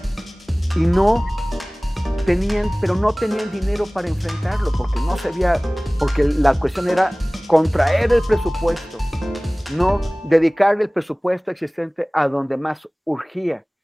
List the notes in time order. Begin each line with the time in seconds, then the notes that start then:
0.04 D#1, open hi-hat
0.17 cross-stick, closed hi-hat, high conga, shekere
0.26 shekere
0.40 closed hi-hat, shekere
0.48 D#2, kick, open hi-hat
0.62 closed hi-hat, shekere
0.71 D#6, clap, shekere
0.85 kick, closed hi-hat, shekere
0.93 D#1 C6, open hi-hat
1.07 closed hi-hat, shekere
1.15 A#5, kick, shekere
1.29 A#5, closed hi-hat, shekere
1.38 A#5, cross-stick, open hi-hat
1.51 A#3 D#4 G4 D5 A#5, closed hi-hat, shekere
1.60 clap, shekere
1.74 closed hi-hat, shekere
1.83 D#1 A#5, open hi-hat
1.96 A#5, kick, cross-stick, closed hi-hat, high conga, shekere
2.05 G1 A#3 D#4 G4 D5, shekere
2.19 clap, closed hi-hat, shekere
2.28 D#1, kick, open hi-hat
2.41 closed hi-hat, shekere
2.50 clap
2.63 D#1 A#5, kick, closed hi-hat, shekere
2.72 G#2, open hi-hat
2.86 G#2, closed hi-hat, shekere
2.95 kick, shekere
3.08 shekere
3.17 F6, cross-stick, open hi-hat
3.31 A#3 G4 G#4 C5, closed hi-hat, shekere
3.39 clap, shekere
3.53 closed hi-hat, high conga, shekere
3.62 G#1, open hi-hat
3.75 cross-stick, closed hi-hat, high conga, shekere
3.84 shekere
3.98 closed hi-hat, shekere
4.07 G#2, kick, open hi-hat
4.20 closed hi-hat, shekere
4.29 D#6, clap, shekere
4.43 kick, closed hi-hat, shekere
4.51 G#1 C6, open hi-hat
4.65 closed hi-hat, shekere
4.74 C6, kick, shekere
4.88 shekere
4.96 A#5, cross-stick, open hi-hat
5.10 A#3 G4 G#4 C5, closed hi-hat, shekere
5.19 clap, shekere
5.32 closed hi-hat, shekere
5.41 G#1, open hi-hat
5.55 kick, cross-stick, closed hi-hat, shekere
5.63 C2 A#3 G4 G#4 C5, shekere
5.77 C6, clap, closed hi-hat, shekere
5.86 G#1, kick, open hi-hat
6.00 F6, closed hi-hat, shekere
6.08 F6, clap, shekere
6.22 kick, closed hi-hat, shekere
6.31 open hi-hat
6.44 closed hi-hat, shekere
6.53 kick, shekere
6.67 shekere
6.75 F6, cross-stick, open hi-hat
6.89 A3 D#4 F4 C5, closed hi-hat, shekere
6.98 clap, shekere
7.11 closed hi-hat, high conga, shekere
7.20 F1, open hi-hat
7.34 cross-stick, closed hi-hat, high conga, shekere
7.43 shekere
7.56 closed hi-hat, shekere
7.65 F2, kick, open hi-hat
7.79 closed hi-hat, shekere
7.87 D#6, clap, shekere
8.01 kick, closed hi-hat, shekere
8.10 F1 C6, open hi-hat
8.23 closed hi-hat, shekere
8.32 A5, kick, shekere
8.46 A5, closed hi-hat, shekere
8.54 A5, cross-stick, open hi-hat
8.67 A3 D#4 F4 C5 A5, closed hi-hat, shekere
8.77 clap, shekere
8.90 closed hi-hat, shekere
8.99 F1 A5, open hi-hat
9.13 A5, kick, cross-stick, closed hi-hat, high conga, shekere
9.22 A3 D#4 F4 C5, shekere
9.35 clap, closed hi-hat, shekere
9.44 kick, open hi-hat
9.58 closed hi-hat, shekere
9.66 clap, shekere
9.80 A1 A5, kick, closed hi-hat, shekere
9.89 D#1 A#3 D#4 G4 D5, kick
10.03 shekere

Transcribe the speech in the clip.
Y no tenían, pero no tenían dinero para enfrentarlo, porque no se había, porque la cuestión era contraer el presupuesto, no dedicar el presupuesto existente a donde más urgía.